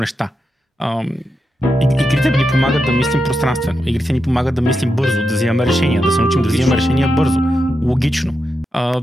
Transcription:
1.62 fingered electric bass C2, clean electric guitar C3 G3 A#3 E4, grand piano E4 G4 A#4 D5
1.99 lead electric guitar D5
2.17 lead electric guitar C5
2.34 lead electric guitar D5
2.52 lead electric guitar C5
2.63 fingered electric bass D2, clean electric guitar E4
2.67 clean electric guitar C3 G3 A#3, lead electric guitar D5
2.84 lead electric guitar C5
3.02 lead electric guitar A#4
3.64 fingered electric bass E2
4.64 fingered electric bass G2, clean electric guitar C3 G3 A#3 E4
5.04 lead electric guitar C5
5.66 clean electric guitar F2 D#3 A3 C4, fingered electric bass F2, grand piano D#4 G4 A4 C5, lead electric guitar F4
6.03 lead electric guitar G4
6.36 lead electric guitar F4
6.66 fingered electric bass E2, clean electric guitar F2 D#3 A3 C4
6.71 lead electric guitar C4
7.03 lead electric guitar C4
7.69 fingered electric bass D#2

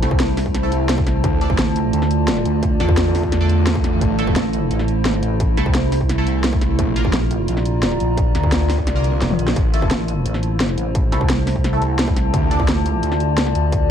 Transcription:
Already playing: synth drone C3 A3 E4, ambient pad E4 C5 A5
0.02 wobble bass C2, synth stab A3 E4 A4, snare, closed hi-hat
0.11 kick
0.20 snare, closed hi-hat
0.37 snare, open hi-hat
0.46 kick
0.55 snare, closed hi-hat
0.63 synth stab A3 E4 A4
0.72 closed hi-hat
0.89 snare, closed hi-hat
0.98 kick
1.07 snare, closed hi-hat
1.24 detuned saw bass D2, synth drone D3 F4, ambient pad F4, kick, closed hi-hat
1.41 synth stab D4 A4 D5, closed hi-hat
1.50 kick
1.58 wobble bass D2, ambient pad D5, snare, closed hi-hat
1.76 closed hi-hat
1.93 wobble bass D2, closed hi-hat
2.02 snare
2.11 closed hi-hat
2.28 snare, closed hi-hat
2.37 snare
2.45 wobble bass D2, closed hi-hat
2.63 kick, closed hi-hat
2.80 detuned saw bass E2, synth stab D4 A4 D5, snare, closed hi-hat
2.89 kick
2.97 snare, closed hi-hat
3.15 snare, open hi-hat
3.23 kick
3.32 snare, closed hi-hat
3.41 synth stab D4 A4 D5
3.49 closed hi-hat
3.67 snare, closed hi-hat
3.75 kick
3.84 snare, closed hi-hat
4.01 detuned saw bass A1, synth drone C3 E4, ambient pad E4, kick, closed hi-hat
4.19 synth stab A3 E4 A4, closed hi-hat
4.24 ambient pad C5, kick
4.36 wobble bass A1, snare, closed hi-hat
4.53 closed hi-hat
4.71 wobble bass A1, closed hi-hat
4.79 snare
4.88 closed hi-hat
5.05 snare, closed hi-hat
5.14 snare
5.23 wobble bass A1, closed hi-hat
5.40 kick, closed hi-hat
5.57 wobble bass C2, synth stab A3 E4 A4, snare, closed hi-hat
5.66 kick
5.75 snare, closed hi-hat
5.92 snare, open hi-hat
6.01 kick
6.09 snare, closed hi-hat
6.18 synth stab A3 E4 A4
6.27 closed hi-hat
6.44 snare, closed hi-hat
6.53 kick
6.61 snare, closed hi-hat
6.79 detuned saw bass A#1, synth drone D3 A#3 F4, ambient pad F4, kick, closed hi-hat
6.96 synth stab A#3 F4 A#4, closed hi-hat
7.05 kick
7.13 wobble bass A#1, ambient pad D5, snare, closed hi-hat
7.25 ambient pad A#5
7.31 closed hi-hat
7.48 wobble bass A#1, closed hi-hat
7.57 snare
7.65 closed hi-hat
7.83 snare, closed hi-hat
7.92 snare
8.00 wobble bass A#1, closed hi-hat
8.17 kick, closed hi-hat
8.35 detuned saw bass D2, snare, closed hi-hat
8.43 kick
8.52 snare, closed hi-hat
8.70 snare, open hi-hat
8.78 kick
8.87 detuned saw bass C2, snare, closed hi-hat
8.95 synth stab A#3 F4 A#4
9.04 closed hi-hat
9.22 wobble bass F1, snare, closed hi-hat
9.30 high tom
9.39 wobble bass A#1, closed hi-hat
9.48 snare
9.56 detuned saw bass A1, synth drone C3 A3 E4, ambient pad E4, kick, closed hi-hat
9.74 synth stab A3 E4 A4, ambient pad C5, closed hi-hat
9.82 kick
9.91 wobble bass A1, snare, closed hi-hat
10.08 closed hi-hat
10.26 wobble bass A1, closed hi-hat
10.34 snare
10.43 closed hi-hat
10.60 ambient pad A5, snare, closed hi-hat
10.69 snare
10.78 wobble bass A1, closed hi-hat
10.95 kick, closed hi-hat
11.12 wobble bass C2, synth stab A3 E4 A4, snare, closed hi-hat
11.21 kick
11.30 snare, closed hi-hat
11.47 snare, open hi-hat
11.56 kick
11.64 snare, closed hi-hat
11.73 synth stab A3 E4 A4
11.82 closed hi-hat
11.99 snare, closed hi-hat
12.08 kick
12.16 snare, closed hi-hat
12.34 detuned saw bass D2, synth drone D3 F4, ambient pad F4, kick, closed hi-hat
12.51 synth stab D4 A4 D5, closed hi-hat
12.60 kick
12.68 wobble bass D2, snare, closed hi-hat
12.82 ambient pad D5, closed hi-hat
13.03 wobble bass D2, closed hi-hat
13.12 snare
13.20 closed hi-hat
13.38 snare, closed hi-hat
13.46 snare
13.55 wobble bass D2, closed hi-hat
13.72 kick, closed hi-hat

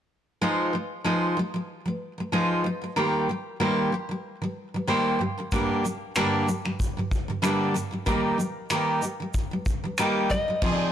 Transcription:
0.41 steel-string acoustic guitar F3 G#3 D#4 F4 C5
0.73 steel-string acoustic guitar F3 G#3
1.04 steel-string acoustic guitar F3 G#3 D#4 F4 C5
1.37 steel-string acoustic guitar F3 G#3
1.54 steel-string acoustic guitar F3 G#3
1.86 steel-string acoustic guitar F3 G#3
2.18 steel-string acoustic guitar F3 G#3
2.32 steel-string acoustic guitar F3 G#3 D#4 F4 C5
2.64 steel-string acoustic guitar F3 G#3
2.82 steel-string acoustic guitar F3 G#3
2.96 steel-string acoustic guitar D#3 G3 A#3 G4 C5
3.29 steel-string acoustic guitar D#3 G3
3.60 steel-string acoustic guitar D#3 G3 A#3 G4 C5
3.92 steel-string acoustic guitar D#3 G3
4.09 steel-string acoustic guitar D#3 G3
4.42 steel-string acoustic guitar D#3 G3
4.74 steel-string acoustic guitar D#3 G3
4.87 steel-string acoustic guitar D#3 G3 A#3 G4 C5
5.19 steel-string acoustic guitar G2 D3 G3
5.38 steel-string acoustic guitar G2 D3 G3
5.52 steel-string acoustic guitar G2 D3 G3 A#3 D4 G4, kick, shaker
5.84 steel-string acoustic guitar G2 D3 G3, shaker
6.16 steel-string acoustic guitar G2 D3 G3 A#3 D4 G4, finger snap, shaker
6.47 steel-string acoustic guitar G2 D3 G3, shaker
6.65 steel-string acoustic guitar G2 D3 G3, finger snap
6.80 kick, shaker
6.97 steel-string acoustic guitar G2 D3 G3
7.11 kick, shaker
7.28 steel-string acoustic guitar G2 D3 G3
7.42 steel-string acoustic guitar G2 D3 G3 A#3 D4 G4, finger snap, shaker
7.74 steel-string acoustic guitar G2 D3 G3, shaker
7.91 steel-string acoustic guitar G2 D3 G3
8.06 steel-string acoustic guitar D#3 G3 A#3 D#4 G4, kick, shaker
8.38 steel-string acoustic guitar D#3 G3, shaker
8.70 steel-string acoustic guitar D#3 G3 A#3 D#4 G4, finger snap, shaker
9.02 steel-string acoustic guitar D#3 G3, shaker
9.20 steel-string acoustic guitar D#3 G3
9.34 kick, shaker
9.51 steel-string acoustic guitar D#3 G3
9.66 kick, shaker
9.84 steel-string acoustic guitar D#3 G3
9.98 steel-string acoustic guitar D#3 G3 A#3 D#4 G4, finger snap, shaker
10.30 steel-string acoustic guitar D#3 G3, clean electric guitar D#5, kick, shaker
10.48 steel-string acoustic guitar D#3 G3
10.62 steel-string acoustic guitar F3 C4 D#4 G#4, kick, crash
10.73 clean electric guitar D5

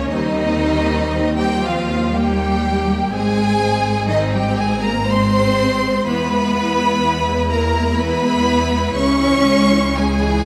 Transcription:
Already playing: viola section C#4, violin section C#5
0.10 double bass section D#2, cello section D#3, viola section G3 C4, violin section D#4 D#5
0.63 viola section G3
1.15 viola section C4
1.38 cello section G3, violin section G4 G5
1.63 cello section F3, violin section F4 F5
2.12 cello section G3, viola section A#3, violin section G4 G5
2.64 viola section A#3
3.12 double bass section G#1, cello section G#3, viola section G#3 C4, violin section G#4 G#5
3.62 viola section C4
4.09 cello section D#3, viola section C4, violin section D#4 D#5
4.33 cello section G3, violin section G4 G5
4.58 cello section G#3, violin section G#4 G#5
4.83 cello section A#3, violin section A#4 A#5
5.07 viola section G#3 C4, cello section C4, violin section C5 C6
6.06 double bass section E2, viola section E3 E4, cello section B3, violin section B4 B5
6.30 viola section G#3
6.53 viola section E3
6.78 viola section G#3
7.01 viola section E3
7.26 viola section G#3
7.50 viola section E3, cello section A#3, violin section A#4 A#5
7.74 viola section G#3
7.96 viola section E3, cello section B3, violin section B4 B5
8.21 viola section G#3
8.46 viola section E3
8.70 viola section G#3
8.94 double bass section C#2, viola section C#3, cello section C#4, violin section C#5 C#6
9.20 viola section E3
9.44 viola section G#3
9.70 viola section E3
9.96 viola section C#3, cello section G#3, violin section G#4 G#5
10.21 viola section E3

